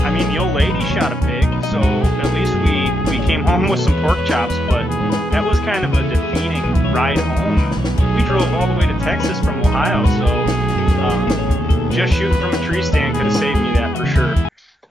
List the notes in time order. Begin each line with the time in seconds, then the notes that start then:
Already playing: B2 D#3 F#3 B3 D#4 G#4 A4
0.08 B1 C#5
0.19 A3, snare, closed hi-hat
0.29 A4
0.38 B1 D#4 F#4 C#5, closed hi-hat
0.59 A1 F#2 D#4 D#5, kick, snare, closed hi-hat
0.70 B4
0.80 C#4 D#4, snare, closed hi-hat
0.90 D#2 C#5
1.01 F#3 B4, snare, closed hi-hat
1.21 D#2 A3 C#4 A4, kick, closed hi-hat
1.32 G#4
1.42 B1 B2 D#4, kick, closed hi-hat
1.52 B4
1.61 F#3 D#4 D#5, closed hi-hat
1.72 G#2
1.80 B2 D#3 F#3 B3 D#4 F#4 B4, kick, closed hi-hat
1.84 A4
1.94 A4
2.02 B1 F#3 G#4, kick, snare, closed hi-hat
2.14 G#4
2.23 B1 A3 A4, snare, closed hi-hat
2.45 D#4 F#4, closed hi-hat
2.53 F#2 A4
2.66 F#2, kick, closed hi-hat
2.75 C#5
2.84 B1 D#4 G#4, closed hi-hat
3.04 A1 F#3 A4, snare, closed hi-hat
3.18 C#5
3.26 A3, kick, closed hi-hat
3.35 D#2 A4
3.47 C#3 A4, kick, closed hi-hat
3.66 B2 D#3 B4, snare, closed hi-hat
3.79 A4
3.84 E2 E3 G#3 C#5, closed hi-hat
3.88 B3 E4 G#4 B4 C#5, kick
4.08 E3 B4, kick, snare, closed hi-hat
4.17 E2 C#5
4.28 B3, snare, closed hi-hat
4.38 B4
4.48 E2 B4 C#5, closed hi-hat
4.68 D#2 B2 A4 D#5, kick, closed hi-hat
4.81 B4
4.88 G#4, closed hi-hat
5.01 G#2 C#5
5.10 E3 G#4 B4, snare, closed hi-hat
5.30 G#2 B3 G#4 A4, kick, closed hi-hat
5.41 G#4
5.52 E2, kick, snare, closed hi-hat
5.62 B4
5.70 E3 F#4 D#5, closed hi-hat
5.75 snare
5.83 C#3
5.87 E2 F#4
5.92 E3 G#3 B3 E4 B4, kick, closed hi-hat
5.96 G#4
6.03 A4
6.14 E2 E3, kick, closed hi-hat
6.23 G#4
6.33 E2 B3 B4, snare, closed hi-hat
6.54 B3 G#4, snare, closed hi-hat
6.64 B1 B4
6.73 B2 E4, kick, closed hi-hat
6.85 C#5
6.95 E2 B3 E4 G#4, closed hi-hat
7.13 D#2 D#4 B4, snare, closed hi-hat
7.26 D#5
7.36 B3, kick, closed hi-hat
7.46 G#2 B4
7.57 C#2 E2 B4, kick, snare
7.71 snare
7.77 B1 E3 C#5
7.84 snare
7.90 B4
7.97 B1 B2 D#3 F#3 B3 D#4 G#4 A4 C#5, kick, closed hi-hat
8.02 F#3 A3 D#4
8.19 F#3 B4, kick, closed hi-hat
8.29 B1 C#5
8.39 A3, snare, closed hi-hat
8.49 A4
8.58 B1 F#4 C#5, closed hi-hat
8.62 D#4
8.78 A1 D#4 D#5, kick, closed hi-hat
8.83 F#2
8.91 B4
9.00 C#4 D#4, closed hi-hat
9.11 D#2 C#5
9.20 F#3 B4, closed hi-hat
9.24 snare
9.42 D#2 A3 C#4 A4, kick, closed hi-hat
9.53 G#4
9.62 B1 B2 D#4, kick, snare, closed hi-hat
9.72 B4
9.83 F#3 D#4 D#5, closed hi-hat
9.94 G#2
10.04 B2 D#3 F#3 B3 D#4 F#4 A4 B4, kick, closed hi-hat
10.15 A4
10.23 B1 F#3 G#4, kick, closed hi-hat
10.35 G#4
10.46 B1 A3 A4, snare, closed hi-hat
10.68 D#4 F#4, snare, closed hi-hat
10.75 F#2 A4
10.88 F#2, kick, snare, closed hi-hat
10.98 C#5
11.07 B1 D#4 G#4, snare, closed hi-hat
11.27 A1 F#3 A4, snare, closed hi-hat
11.38 C#5
11.50 A3, kick, closed hi-hat
11.58 D#2 A4
11.69 B2 A4, kick, closed hi-hat
11.90 B2 F#3 B4, closed hi-hat
12.00 A4
12.09 E2 E3 G#3 B3 E4 G#4 B4 C#5, kick, closed hi-hat
12.31 E3 B4, kick, snare, closed hi-hat
12.40 E2 C#5
12.52 B3, snare, closed hi-hat
12.61 B4
12.71 E2 B4 C#5, closed hi-hat
12.92 D#2 B2 A4 D#5, kick, closed hi-hat
13.03 B4
13.13 G#4, closed hi-hat
13.22 G#2 C#5
13.34 E3 B4, snare, closed hi-hat
13.53 G#2 B3 G#4 A4, kick, closed hi-hat
13.66 G#4
13.74 E2, kick, closed hi-hat
13.85 B4
13.94 E3 F#4 D#5, closed hi-hat
14.03 C#3
14.13 E2 E3 G#3 B3 E4 G#4 B4, kick, closed hi-hat
14.25 A4
14.36 E2 E3, kick, closed hi-hat
14.45 G#4